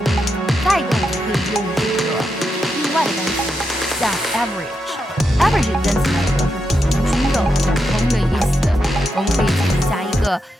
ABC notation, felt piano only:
X:1
M:4/4
L:1/8
Q:"Swing 16ths" 1/4=140
K:F#m
V:1 name="Felt piano"
[G,G]8 | [A,A]3 [F,F]3 [E,E]2- | [E,E]4 z4 | z8 |
z8 | z8 |]